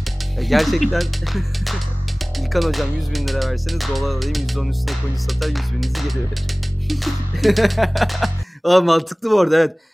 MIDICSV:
0, 0, Header, 1, 3, 480
1, 0, Start_track
1, 0, Tempo, 535714
1, 58, Time_signature, 4, 2, 24, 8
1, 7554, End_track
2, 0, Start_track
2, 0, Title_t, "Fingered electric bass"
2, 0, Program_c, 0, 33
2, 57, Note_on_c, 0, 30, 79
2, 1955, Note_off_c, 0, 30, 0
2, 1977, Note_on_c, 0, 28, 77
2, 3874, Note_off_c, 0, 28, 0
2, 3900, Note_on_c, 0, 35, 78
2, 5556, Note_off_c, 0, 35, 0
2, 5579, Note_on_c, 0, 30, 76
2, 7554, Note_off_c, 0, 30, 0
2, 7554, End_track
3, 0, Start_track
3, 0, Title_t, "Drums"
3, 58, Note_on_c, 9, 42, 67
3, 148, Note_off_c, 9, 42, 0
3, 183, Note_on_c, 9, 42, 44
3, 273, Note_off_c, 9, 42, 0
3, 537, Note_on_c, 9, 42, 68
3, 538, Note_on_c, 9, 39, 107
3, 627, Note_off_c, 9, 42, 0
3, 628, Note_off_c, 9, 39, 0
3, 903, Note_on_c, 9, 42, 47
3, 992, Note_off_c, 9, 42, 0
3, 1016, Note_on_c, 9, 42, 68
3, 1106, Note_off_c, 9, 42, 0
3, 1145, Note_on_c, 9, 39, 33
3, 1235, Note_off_c, 9, 39, 0
3, 1385, Note_on_c, 9, 42, 30
3, 1474, Note_off_c, 9, 42, 0
3, 1499, Note_on_c, 9, 42, 67
3, 1500, Note_on_c, 9, 39, 106
3, 1589, Note_off_c, 9, 42, 0
3, 1590, Note_off_c, 9, 39, 0
3, 1625, Note_on_c, 9, 42, 31
3, 1715, Note_off_c, 9, 42, 0
3, 1866, Note_on_c, 9, 42, 32
3, 1955, Note_off_c, 9, 42, 0
3, 1979, Note_on_c, 9, 42, 66
3, 2069, Note_off_c, 9, 42, 0
3, 2104, Note_on_c, 9, 42, 42
3, 2193, Note_off_c, 9, 42, 0
3, 2344, Note_on_c, 9, 42, 32
3, 2434, Note_off_c, 9, 42, 0
3, 2459, Note_on_c, 9, 42, 68
3, 2460, Note_on_c, 9, 39, 106
3, 2548, Note_off_c, 9, 42, 0
3, 2549, Note_off_c, 9, 39, 0
3, 2824, Note_on_c, 9, 42, 44
3, 2913, Note_off_c, 9, 42, 0
3, 2937, Note_on_c, 9, 42, 68
3, 3027, Note_off_c, 9, 42, 0
3, 3061, Note_on_c, 9, 42, 31
3, 3151, Note_off_c, 9, 42, 0
3, 3304, Note_on_c, 9, 42, 31
3, 3394, Note_off_c, 9, 42, 0
3, 3416, Note_on_c, 9, 42, 69
3, 3417, Note_on_c, 9, 39, 102
3, 3506, Note_off_c, 9, 42, 0
3, 3507, Note_off_c, 9, 39, 0
3, 3543, Note_on_c, 9, 42, 29
3, 3633, Note_off_c, 9, 42, 0
3, 3780, Note_on_c, 9, 42, 31
3, 3870, Note_off_c, 9, 42, 0
3, 3896, Note_on_c, 9, 42, 67
3, 3985, Note_off_c, 9, 42, 0
3, 4022, Note_on_c, 9, 42, 45
3, 4111, Note_off_c, 9, 42, 0
3, 4376, Note_on_c, 9, 42, 67
3, 4377, Note_on_c, 9, 39, 102
3, 4466, Note_off_c, 9, 42, 0
3, 4467, Note_off_c, 9, 39, 0
3, 4744, Note_on_c, 9, 42, 45
3, 4833, Note_off_c, 9, 42, 0
3, 4858, Note_on_c, 9, 42, 69
3, 4948, Note_off_c, 9, 42, 0
3, 4983, Note_on_c, 9, 39, 31
3, 5073, Note_off_c, 9, 39, 0
3, 5222, Note_on_c, 9, 42, 31
3, 5312, Note_off_c, 9, 42, 0
3, 5338, Note_on_c, 9, 42, 68
3, 5339, Note_on_c, 9, 39, 104
3, 5427, Note_off_c, 9, 42, 0
3, 5428, Note_off_c, 9, 39, 0
3, 5463, Note_on_c, 9, 42, 31
3, 5553, Note_off_c, 9, 42, 0
3, 5703, Note_on_c, 9, 42, 31
3, 5793, Note_off_c, 9, 42, 0
3, 5816, Note_on_c, 9, 42, 68
3, 5906, Note_off_c, 9, 42, 0
3, 5940, Note_on_c, 9, 42, 46
3, 6030, Note_off_c, 9, 42, 0
3, 6181, Note_on_c, 9, 42, 32
3, 6270, Note_off_c, 9, 42, 0
3, 6296, Note_on_c, 9, 42, 73
3, 6297, Note_on_c, 9, 39, 101
3, 6385, Note_off_c, 9, 42, 0
3, 6386, Note_off_c, 9, 39, 0
3, 6663, Note_on_c, 9, 42, 46
3, 6752, Note_off_c, 9, 42, 0
3, 6778, Note_on_c, 9, 42, 72
3, 6868, Note_off_c, 9, 42, 0
3, 6902, Note_on_c, 9, 42, 34
3, 6992, Note_off_c, 9, 42, 0
3, 7143, Note_on_c, 9, 42, 32
3, 7233, Note_off_c, 9, 42, 0
3, 7258, Note_on_c, 9, 42, 70
3, 7259, Note_on_c, 9, 39, 103
3, 7348, Note_off_c, 9, 42, 0
3, 7349, Note_off_c, 9, 39, 0
3, 7386, Note_on_c, 9, 42, 32
3, 7476, Note_off_c, 9, 42, 0
3, 7554, End_track
0, 0, End_of_file